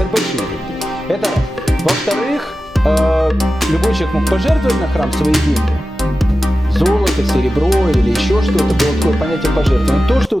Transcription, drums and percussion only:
0.17 snare, clap
0.38 cross-stick, closed hi-hat
0.81 closed hi-hat
1.25 snare, closed hi-hat
1.36 kick, low conga
1.58 cross-stick
1.68 kick, closed hi-hat
1.79 closed hi-hat, high conga
1.89 snare, clap, low conga
2.11 closed hi-hat
2.22 cross-stick
2.76 kick
2.97 closed hi-hat
3.30 cross-stick
3.40 closed hi-hat
3.62 snare, clap
3.84 cross-stick, closed hi-hat
4.27 closed hi-hat
4.48 kick
4.70 snare, closed hi-hat
5.03 cross-stick
5.13 closed hi-hat
5.25 closed hi-hat
5.34 snare, clap, low conga
5.56 closed hi-hat
5.68 cross-stick
5.99 closed hi-hat
6.21 kick
6.43 closed hi-hat
6.76 cross-stick
6.86 closed hi-hat
7.07 snare, clap
7.29 cross-stick, closed hi-hat
7.72 closed hi-hat
7.94 kick
8.15 snare, closed hi-hat
8.48 cross-stick
8.59 closed hi-hat
8.70 closed hi-hat, high conga
8.80 snare, clap, low conga
9.02 closed hi-hat
9.13 cross-stick
9.45 closed hi-hat
9.66 kick
9.88 closed hi-hat
10.21 cross-stick

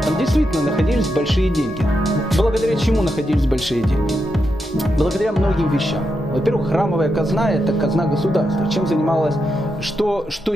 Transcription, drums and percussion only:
0.02 open hi-hat
0.28 kick
0.53 open hi-hat
0.79 kick
0.92 open hi-hat
1.04 open hi-hat
1.29 kick
1.55 open hi-hat
1.80 kick
2.06 open hi-hat
2.31 kick
2.57 open hi-hat
2.82 kick
2.95 open hi-hat
3.07 open hi-hat
3.33 kick
3.58 open hi-hat
3.84 kick
4.09 open hi-hat
4.35 kick
4.60 open hi-hat
4.85 kick
4.98 open hi-hat
5.11 open hi-hat
5.36 kick

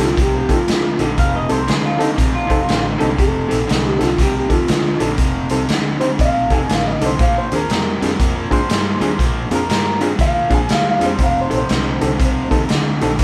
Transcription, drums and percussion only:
0.01 snare
0.17 kick, closed hi-hat
0.49 kick, closed hi-hat
0.68 snare, closed hi-hat
0.99 closed hi-hat
1.18 kick, closed hi-hat
1.49 closed hi-hat
1.68 snare, closed hi-hat
2.00 closed hi-hat
2.18 kick, closed hi-hat
2.50 kick, closed hi-hat
2.69 snare, closed hi-hat
3.00 closed hi-hat
3.18 kick, closed hi-hat
3.51 closed hi-hat
3.69 snare, closed hi-hat
4.01 snare, closed hi-hat
4.18 kick, closed hi-hat
4.50 kick, closed hi-hat
4.68 snare, closed hi-hat
5.00 closed hi-hat
5.18 kick, closed hi-hat
5.49 closed hi-hat
5.69 snare, closed hi-hat
6.01 closed hi-hat
6.19 kick, closed hi-hat
6.50 kick, closed hi-hat
6.69 snare, closed hi-hat
7.01 closed hi-hat
7.19 kick, closed hi-hat
7.52 closed hi-hat
7.70 snare, closed hi-hat
8.02 snare, closed hi-hat
8.20 kick, closed hi-hat
8.51 kick, closed hi-hat
8.70 snare, closed hi-hat
9.01 closed hi-hat
9.19 kick, closed hi-hat
9.51 closed hi-hat
9.70 snare, closed hi-hat
10.01 closed hi-hat
10.19 kick, closed hi-hat
10.50 kick, closed hi-hat
10.69 snare, closed hi-hat
11.01 closed hi-hat
11.19 kick, closed hi-hat
11.51 closed hi-hat
11.69 snare, closed hi-hat
12.01 closed hi-hat
12.20 kick, closed hi-hat
12.51 kick, closed hi-hat
12.69 snare, closed hi-hat
13.01 closed hi-hat
13.19 kick, closed hi-hat

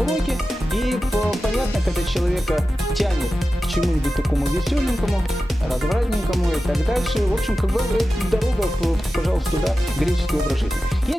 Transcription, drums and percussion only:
0.08 closed hi-hat, shaker
0.18 closed hi-hat, shaker
0.29 open hi-hat, shaker
0.39 closed hi-hat, high woodblock, shaker
0.50 snare, closed hi-hat, shaker
0.60 closed hi-hat, shaker
0.70 open hi-hat, shaker
0.81 closed hi-hat, shaker
0.92 closed hi-hat, shaker
1.01 open hi-hat, high woodblock, shaker
1.12 open hi-hat, shaker
1.22 closed hi-hat, shaker
1.33 snare, closed hi-hat, shaker
1.44 closed hi-hat, shaker
1.54 open hi-hat, high woodblock, shaker
1.64 closed hi-hat, shaker
1.75 kick, closed hi-hat, crash, shaker
1.85 closed hi-hat, shaker
1.95 open hi-hat, high woodblock, shaker
2.06 closed hi-hat, shaker
2.17 kick, snare, closed hi-hat, shaker
2.27 closed hi-hat, shaker
2.37 open hi-hat, shaker
2.48 closed hi-hat, high woodblock, shaker
2.58 kick, closed hi-hat, shaker
2.69 closed hi-hat, shaker
2.79 open hi-hat, shaker
2.89 closed hi-hat, shaker
3.00 kick, snare, closed hi-hat, shaker
3.10 closed hi-hat, high woodblock, shaker
3.20 open hi-hat, shaker
3.31 closed hi-hat, shaker
3.42 kick, closed hi-hat, shaker
3.52 closed hi-hat, shaker
3.62 open hi-hat, high woodblock, shaker
3.73 closed hi-hat, shaker
3.83 kick, snare, closed hi-hat, shaker
3.94 closed hi-hat, shaker
4.04 open hi-hat, shaker
4.14 closed hi-hat, shaker
4.25 kick, closed hi-hat, high woodblock, shaker
4.34 open hi-hat, shaker
4.46 open hi-hat, shaker
4.56 closed hi-hat, shaker
4.66 kick, snare, closed hi-hat, shaker
4.76 closed hi-hat, high woodblock, shaker
4.87 open hi-hat, shaker
4.98 closed hi-hat, shaker
5.08 kick, closed hi-hat, shaker
5.18 closed hi-hat, shaker
5.28 open hi-hat, shaker
5.40 closed hi-hat, high woodblock, shaker
5.50 kick, snare, closed hi-hat, shaker
5.60 closed hi-hat, shaker
5.70 open hi-hat, shaker
5.81 closed hi-hat, shaker
5.91 kick, closed hi-hat, high woodblock, shaker
6.02 closed hi-hat, shaker
6.12 open hi-hat, shaker
6.23 closed hi-hat, shaker
6.33 kick, snare, closed hi-hat, shaker
6.43 closed hi-hat, shaker
6.54 open hi-hat, high woodblock, shaker
6.65 closed hi-hat, shaker
6.75 kick, closed hi-hat, shaker
6.85 closed hi-hat, shaker
6.96 open hi-hat, shaker
7.06 high woodblock, shaker
7.16 kick, snare, closed hi-hat, shaker
7.27 closed hi-hat, shaker
7.37 open hi-hat, shaker
7.48 closed hi-hat, shaker
7.58 kick, closed hi-hat, shaker
7.69 open hi-hat, high woodblock, shaker
7.78 open hi-hat, shaker
7.89 closed hi-hat, shaker
8.00 kick, snare, closed hi-hat, shaker
8.10 closed hi-hat, shaker
8.20 open hi-hat, high woodblock, shaker
8.31 closed hi-hat, shaker
8.42 kick, closed hi-hat, ride, shaker
8.52 closed hi-hat, shaker
8.62 open hi-hat, ride, high woodblock, shaker
8.73 closed hi-hat, shaker
8.83 kick, snare, closed hi-hat, ride, shaker
8.94 closed hi-hat, shaker
9.04 open hi-hat, ride, shaker
9.14 high woodblock, shaker
9.25 kick, closed hi-hat, ride, shaker
9.35 closed hi-hat, shaker
9.45 open hi-hat, ride, shaker
9.56 closed hi-hat, shaker
9.66 kick, snare, closed hi-hat, ride, shaker
9.77 closed hi-hat, high woodblock, shaker
9.87 open hi-hat, ride, shaker
9.98 closed hi-hat, shaker
10.08 kick, closed hi-hat, ride, shaker
10.18 closed hi-hat, shaker
10.29 open hi-hat, ride, high woodblock, shaker
10.39 closed hi-hat, shaker
10.50 kick, snare, closed hi-hat, ride, shaker
10.60 closed hi-hat, shaker
10.71 open hi-hat, ride, shaker
10.81 closed hi-hat, shaker
10.91 kick, closed hi-hat, ride, high woodblock, shaker
11.01 open hi-hat, shaker

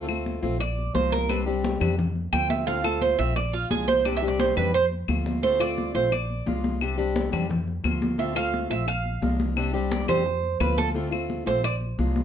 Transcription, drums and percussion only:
0.09 high conga, claves
0.26 high conga
0.43 high conga
0.61 high conga, claves
0.78 high conga
0.95 high conga
1.13 high conga
1.30 high conga, claves
1.47 high conga
1.64 high conga
1.81 high conga, low conga, claves
1.99 high conga, low conga
2.16 high conga
2.33 high conga, claves
2.50 high conga
2.67 high conga
2.84 high conga, claves
3.01 high conga
3.19 high conga
3.36 high conga, claves
3.54 high conga
3.71 high conga
3.88 high conga
4.05 high conga, claves
4.22 high conga
4.40 high conga
4.57 high conga, low conga, claves
4.75 high conga
4.92 high conga
5.08 high conga, claves
5.26 high conga
5.43 high conga
5.60 high conga, claves
5.78 high conga
5.95 high conga
6.12 high conga, claves
6.30 high conga
6.47 high conga
6.64 high conga
6.81 high conga, claves
6.99 high conga
7.16 high conga
7.33 high conga, low conga, claves
7.51 high conga, low conga
7.68 high conga
7.84 high conga, claves
8.02 high conga
8.19 high conga
8.36 high conga, claves
8.54 high conga
8.71 high conga
8.88 high conga, claves
9.05 high conga
9.23 high conga
9.40 high conga
9.57 high conga, claves
9.74 high conga
9.92 high conga
10.08 high conga, low conga, claves
10.26 high conga
10.43 high conga
10.60 high conga, claves
10.78 high conga
10.95 high conga
11.12 high conga, claves
11.30 high conga
11.47 high conga
11.64 high conga, claves
11.81 high conga
11.99 high conga
12.16 high conga

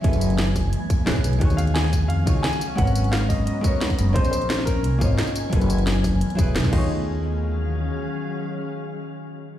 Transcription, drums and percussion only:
0.04 kick, closed hi-hat
0.13 closed hi-hat, tambourine
0.21 closed hi-hat, tambourine
0.30 closed hi-hat
0.38 snare, closed hi-hat
0.47 cross-stick
0.56 kick, open hi-hat, tambourine
0.73 closed hi-hat
0.90 kick, closed hi-hat, tambourine
1.07 snare, closed hi-hat
1.16 kick, tambourine
1.24 closed hi-hat, tambourine
1.33 closed hi-hat
1.41 kick, closed hi-hat
1.50 closed hi-hat, tambourine
1.58 closed hi-hat, tambourine
1.67 closed hi-hat
1.76 snare, closed hi-hat
1.85 cross-stick, snare
1.93 kick, closed hi-hat, tambourine
2.10 closed hi-hat
2.27 kick, closed hi-hat, tambourine
2.44 snare, closed hi-hat
2.53 tambourine
2.61 closed hi-hat, tambourine
2.78 kick, closed hi-hat
2.87 closed hi-hat, tambourine
2.95 closed hi-hat, tambourine
3.04 closed hi-hat
3.13 snare, closed hi-hat
3.21 cross-stick
3.30 kick, open hi-hat, tambourine
3.47 closed hi-hat
3.64 kick, closed hi-hat, tambourine
3.81 snare, closed hi-hat
3.90 kick, tambourine
3.99 closed hi-hat, tambourine
4.16 kick, closed hi-hat
4.25 closed hi-hat, tambourine
4.33 closed hi-hat, tambourine
4.42 closed hi-hat
4.50 snare, closed hi-hat
4.59 cross-stick, snare
4.67 kick, closed hi-hat, tambourine
4.84 closed hi-hat
5.01 kick, closed hi-hat, tambourine
5.19 snare, closed hi-hat
5.27 tambourine
5.36 closed hi-hat, tambourine
5.53 kick, closed hi-hat
5.61 closed hi-hat, tambourine
5.70 closed hi-hat, tambourine
5.78 closed hi-hat
5.87 snare, closed hi-hat
5.96 cross-stick
6.04 kick, cross-stick, open hi-hat, tambourine
6.21 closed hi-hat
6.30 closed hi-hat
6.39 kick, closed hi-hat, tambourine
6.56 snare, closed hi-hat
6.64 kick, snare, tambourine
6.73 kick, crash

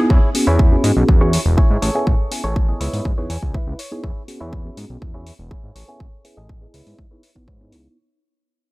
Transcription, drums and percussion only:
0.10 kick
0.35 open hi-hat
0.59 kick
0.84 open hi-hat
1.09 kick
1.33 open hi-hat
1.58 kick
1.82 open hi-hat
2.07 kick
2.32 open hi-hat
2.56 kick
2.81 open hi-hat
2.94 open hi-hat
3.05 kick
3.30 open hi-hat
3.43 kick
3.54 kick
3.79 open hi-hat
4.04 kick
4.28 open hi-hat
4.53 kick
4.77 open hi-hat
5.02 kick
5.27 open hi-hat
5.51 kick
5.76 open hi-hat
6.00 kick
6.25 open hi-hat
6.49 kick
6.74 open hi-hat
6.87 open hi-hat
6.99 kick
7.23 open hi-hat
7.36 kick
7.48 kick
7.72 open hi-hat

